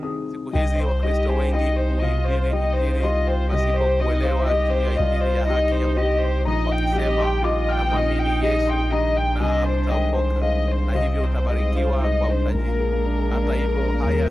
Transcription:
Already playing: grand piano C2 C4 D#4 G#4
0.03 grand piano C4 D#4 G#4 D#6
0.53 grand piano C2 G5, sub bass C2, violin section D#5
0.78 violin section C5
1.03 grand piano G3 D#4 G4, cello G4, violin section D#5
1.28 violin section C5, grand piano G#5
1.53 grand piano G3 D#4 G4 G5, cello D#4, violin section D#5
1.77 violin section C5
2.02 grand piano C2 F5, cello F4, violin section D#5
2.26 violin section C5
2.51 grand piano G3 D#4 G4 G5, cello D#4, violin section D#5
2.75 violin section C5
3.00 cello F4, violin section D#5, grand piano C6
3.04 grand piano G3 D#4 G4
3.27 violin section C5, grand piano G5
3.50 grand piano C2 D#5, cello G4, violin section D#5
3.75 violin section C5
3.99 grand piano G3 D#4 G4, cello D#4, violin section D#5
4.23 violin section C5, grand piano F5
4.46 cello G4, violin section D#5, grand piano D#5
4.50 grand piano G3 D#4 G4
4.70 violin section C5
4.96 sub bass C2, grand piano C2 D5, cello F4, violin section D#5
5.21 violin section C5
5.46 grand piano G3 D#4 D#5, cello D#4, violin section D#5
5.50 grand piano G4
5.71 violin section C5
5.96 grand piano G3 D#4 G4, cello G4, violin section D#5
6.21 violin section C5
6.45 sub bass A#1, grand piano A#1 A#5, cello D#4, violin section D#5
6.71 violin section G5
6.92 grand piano G3 D#4 G4, cello G4
6.97 violin section D#5
7.19 violin section G5, grand piano C6
7.41 grand piano G3 D#4 G4 D6, cello F4, violin section D#5
7.68 violin section G5, grand piano F6
7.90 grand piano A#1 D#6, cello D#4, violin section D#5
8.17 violin section G5
8.42 grand piano G3 D#4 G4, violin section D#5
8.67 violin section G5, grand piano C6
8.90 grand piano D#3 G3 G4 A#5, cello D4, violin section D#5
9.15 violin section G5
9.40 sub bass C2, grand piano C2 G#5, violin section D#5
9.63 violin section C5
9.88 grand piano D#3 G#3 C5 G5, violin section D#5
10.14 violin section C5
10.42 grand piano D#3 G#3 C5 F5, violin section D#5
10.69 violin section C5
10.94 grand piano C2 F5, cello C4, violin section D#5
11.24 violin section C5
11.49 grand piano G#3 D#4 C5 D#5, cello C4, violin section D#5
11.75 cello F4, violin section C5
12.00 grand piano G#3 D#4 C5, cello D#4, violin section D#5
12.27 cello D4, violin section C5
12.54 sub bass A#1, grand piano A#1, cello G#3, viola D4, violin section A#4
12.67 grand piano A#3
12.79 grand piano G#4
12.93 grand piano A#3
13.06 grand piano D4
13.18 grand piano G#4
13.30 grand piano A#3
13.43 grand piano D4
13.54 grand piano A#4
13.67 grand piano G#4
13.81 grand piano D4
13.94 grand piano A#3
14.05 sub bass D#2, grand piano D#2, cello G3, viola D#4
14.19 grand piano A#3

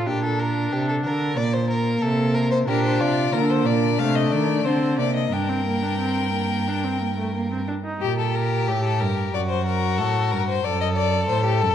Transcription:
0.07 cello A#2, viola D4, violin G4
0.25 violin A4
0.40 violin A#4
0.72 cello C3, violin G4
0.89 violin A4
1.05 cello D3, violin A#4
1.37 cello A#2, viola A#3, violin D5
1.53 violin C5
1.70 violin A#4
2.02 cello C3, violin A4
2.35 violin A#4
2.51 violin C5
2.68 cello A#2, viola D4, violin G4 A#4
2.85 violin C5
3.00 cello C3, violin F4 D5
3.33 cello D3, viola A#3, violin D4 A#4
3.50 violin C5
3.66 cello A#2, violin D5
3.99 cello C3, viola A3, violin F5
4.15 violin D#5
4.32 cello D#3, violin D5
4.65 cello D3, viola C4, violin C5
4.99 cello C3, viola A#3, violin D5
5.16 violin D#5
5.32 cello G2, viola D4, violin A#4 G5
5.49 viola C4
5.66 viola A#3
5.83 viola D4
6.00 viola C4
6.33 viola A#3
6.67 viola D4
6.84 viola C4
7.01 viola A#3
7.17 viola A3
7.35 viola A#3
7.51 viola C4
7.68 viola D4
7.85 viola D#4
8.01 cello A#2, violin G4
8.19 violin A4
8.35 violin A#4
8.68 cello A2, violin G4
8.84 violin A4
9.00 cello G2, violin A#4
9.34 cello F#2, violin F#4 D5
9.49 violin C5
9.66 violin A#4
9.98 cello A2, violin A4
10.31 cello G2, violin A#4
10.48 violin C5
10.64 cello F#2, violin A4 D5
10.81 violin D#5
10.97 violin D5
11.29 cello A2, violin C5
11.45 violin G4
11.61 cello F#2, violin A4

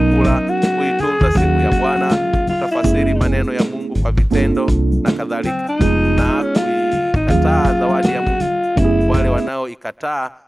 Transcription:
Already playing: fingered electric bass B1, tine electric piano F#3 B3 C#4 D#4 A#4, alto saxophone D#4
0.11 shaker
0.24 kick, closed hi-hat, shaker
0.48 alto saxophone F#4, shaker
0.62 snare, closed hi-hat, shaker
0.84 shaker
0.98 alto saxophone G#4, closed hi-hat, high conga, low conga, shaker
1.21 fingered electric bass D#2, kick, shaker
1.35 fingered electric bass D#2, tine electric piano F#3 A#3 C#4 G4 F5, alto saxophone F#4, kick, closed hi-hat, high conga, shaker
1.44 tine electric piano G#4
1.59 shaker
1.72 kick, closed hi-hat, shaker
1.96 high conga, shaker
2.09 alto saxophone F4, snare, closed hi-hat, low conga, shaker
2.33 kick, shaker
2.47 alto saxophone F4, open hi-hat, high conga, low conga, shaker
2.70 alto saxophone E4, shaker
2.83 fingered electric bass F#1, tine electric piano A3 B3 C#4 E4 G#4, kick, closed hi-hat, shaker
3.07 shaker
3.21 kick, closed hi-hat, shaker
3.44 shaker
3.58 snare, closed hi-hat, shaker
3.80 shaker
3.95 fingered electric bass G#1, closed hi-hat, high conga, low conga, shaker
4.17 kick, shaker
4.31 fingered electric bass G1, tine electric piano A#3 C4 D4 F4 A4, closed hi-hat, high conga, shaker
4.55 muted fingered electric bass stroke, shaker
4.68 fingered electric bass C2, kick, closed hi-hat, shaker
4.92 high conga, shaker
5.06 snare, closed hi-hat, low conga, shaker
5.30 shaker
5.43 alto saxophone C4, closed hi-hat, high conga, low conga, shaker
5.67 alto saxophone D#4, shaker
5.79 fingered electric bass F1, tine electric piano G#3 B3 D#4 F4 G#4, kick, closed hi-hat, shaker
6.04 shaker
6.17 kick, closed hi-hat, shaker
6.41 alto saxophone C#4, shaker
6.54 alto saxophone F4, snare, closed hi-hat, shaker
6.78 shaker
6.91 closed hi-hat, high conga, low conga, shaker
7.14 fingered electric bass G#1, alto saxophone D#4, kick, shaker
7.28 fingered electric bass D#2, tine electric piano F3 A#3 C#4 G#4 F5, alto saxophone F4, kick, closed hi-hat, high conga, shaker
7.34 tine electric piano F#3
7.52 shaker
7.65 kick, closed hi-hat, shaker
7.89 high conga, shaker
8.02 alto saxophone F#4, snare, closed hi-hat, low conga, shaker
8.27 kick, shaker
8.40 alto saxophone F4, closed hi-hat, high conga, low conga, shaker
8.63 shaker
8.76 fingered electric bass F#1, tine electric piano A3 B3 C#4 E4 G4, alto saxophone E4, kick, closed hi-hat, shaker
8.85 tine electric piano G#4
9.01 shaker
9.14 kick, closed hi-hat, shaker
9.37 closed hi-hat, shaker

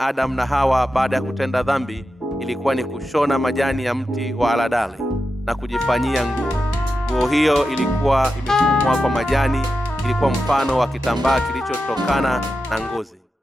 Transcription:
0.22 upright bass C2
0.93 upright bass G2
1.15 grand piano A#3 D4 D#4 G4
1.62 upright bass G2
1.96 upright bass F2
2.20 grand piano A#3 C#4 E4 G#4
2.31 upright bass F#2
2.66 grand piano A#3 C#4 E4 G#4
3.02 upright bass F2
3.25 grand piano C4 D#4 G4 G#4
3.71 upright bass G#2
4.07 grand piano C4 D#4 G4 G#4
4.40 upright bass D2, grand piano C4 D4 F4 G#4
4.98 grand piano B3 D4 F4 G#4, muted upright bass stroke
5.10 upright bass G1
5.73 muted trumpet A#4
5.81 upright bass C2, ride
6.07 muted trumpet G4
6.16 hi-hat pedal, ride
6.37 grand piano A#3 D4 D#4 G4, ride
6.43 muted trumpet F4
6.50 upright bass G1, muted trumpet D#4, ride
6.73 muted trumpet F4, kick, ride
6.86 hi-hat pedal
7.08 muted trumpet D#4, ride
7.20 upright bass D#2, muted trumpet F4, ride
7.55 upright bass D#2, muted trumpet D#4, hi-hat pedal, ride
7.77 grand piano F#3 A3 C4 D#4, ride
7.89 upright bass G#1
8.24 cross-stick, hi-hat pedal, ride
8.46 upright bass C2, muted trumpet G#4, ride
8.59 upright bass C#2, grand piano E3 G3 B3 D4, ride
8.80 grand piano F3 G#3 C4 D#4, kick, ride
8.85 muted trumpet G4
8.93 hi-hat pedal
9.15 upright bass D2, ride
9.21 muted trumpet F4
9.28 upright bass G#1, ride
9.33 muted trumpet D#4
9.53 muted trumpet F4
9.64 cross-stick, hi-hat pedal, ride
9.85 ride
9.89 muted trumpet D#4
9.98 upright bass G#1, ride
10.03 muted trumpet F4
10.20 grand piano F#3 A#3 B3 D#4
10.34 muted trumpet D#4, hi-hat pedal, ride
10.45 snare
10.54 muted upright bass stroke, snare
10.67 upright bass C#2, ride
11.03 grand piano F3 G#3 B3 D#4, cross-stick, hi-hat pedal, ride
11.15 snare
11.25 upright bass C#2, muted trumpet A#4, snare, ride
11.37 upright bass D#2, ride
11.61 muted trumpet G4
11.73 hi-hat pedal, ride
11.96 grand piano F3 G3 A#3 D4, muted trumpet F4, muted upright bass stroke, snare
12.08 upright bass A#1, muted trumpet D#4, ride
12.30 muted trumpet F4
12.42 cross-stick, hi-hat pedal, ride
12.64 muted trumpet D#4, ride
12.77 upright bass D2, muted trumpet G4, ride

